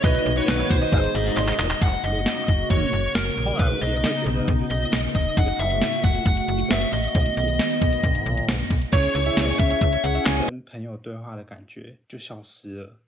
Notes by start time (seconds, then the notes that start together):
0.04 B1 D#3 B3 D#4 F#4 B4 D#5, kick, closed hi-hat
0.15 closed hi-hat
0.26 B1, closed hi-hat
0.37 D#4 F#4 B4 C#5, closed hi-hat
0.48 B1 B4, snare, closed hi-hat
0.59 C#5, closed hi-hat
0.70 B1 C5, kick, closed hi-hat
0.82 D#5, closed hi-hat
0.92 G#1 C3 G#3 D#4 G#4 C5, kick, closed hi-hat
1.04 closed hi-hat
1.15 G#1 D#4 G#4 D#5, closed hi-hat
1.26 closed hi-hat
1.37 G#1 C5 D#5, clap, closed hi-hat
1.48 clap, closed hi-hat
1.59 E1 D#5, clap, open hi-hat
1.70 clap, closed hi-hat
1.82 F#1 C#3 A#3 F#4 F#5, kick
2.04 F#1 D#5
2.26 snare
2.48 F#1, kick
2.70 F#1 C#5, kick
2.93 F#1
3.15 F#1 A#4, snare
3.37 A#1
3.59 B1 B3 D#4 B4, kick
3.81 B1 D#5
4.04 snare
4.26 B1
4.48 B1, kick
4.71 B1 D#5
4.93 B1 D#5, snare
5.15 E1 D#5, kick
5.37 F#1 A3 F#4 F#5, kick, closed hi-hat
5.48 closed hi-hat
5.59 F#1 E5, closed hi-hat
5.70 closed hi-hat
5.82 snare, closed hi-hat
5.93 closed hi-hat
6.04 F#1 F#5, kick, closed hi-hat
6.15 closed hi-hat
6.26 F#1 F#5, kick, closed hi-hat
6.37 closed hi-hat
6.48 F#1, closed hi-hat
6.60 closed hi-hat
6.70 F#1 E5, snare, closed hi-hat
6.82 closed hi-hat
6.93 A1 D#5, closed hi-hat
7.04 closed hi-hat
7.15 B1 D#3 B3, kick, closed hi-hat
7.26 closed hi-hat
7.37 B1, closed hi-hat
7.48 closed hi-hat
7.59 snare, closed hi-hat
7.71 closed hi-hat
7.82 B1, kick, closed hi-hat
7.93 closed hi-hat
8.04 B1, kick, closed hi-hat
8.15 closed hi-hat
8.26 B1, closed hi-hat
8.37 closed hi-hat
8.48 B1, snare, closed hi-hat
8.60 closed hi-hat
8.70 B1, kick, open hi-hat
8.82 closed hi-hat
8.93 C#2 C#4 E4 G#4 C#5, kick, closed hi-hat, crash
9.04 closed hi-hat
9.15 C#2 C#5, closed hi-hat
9.26 C#4 E4 G#4 C#5 E5, closed hi-hat
9.37 C#2, snare, closed hi-hat
9.48 C#5, closed hi-hat
9.59 C#2 E5, kick, closed hi-hat
9.70 C#5, closed hi-hat
9.81 C#2, kick, closed hi-hat
9.93 C#5, closed hi-hat
10.04 C#2 C#4 E4 G#4 C#5 F#5, closed hi-hat
10.15 E5, closed hi-hat
10.26 C#2 C#5 G#5, snare, clap, closed hi-hat
10.37 closed hi-hat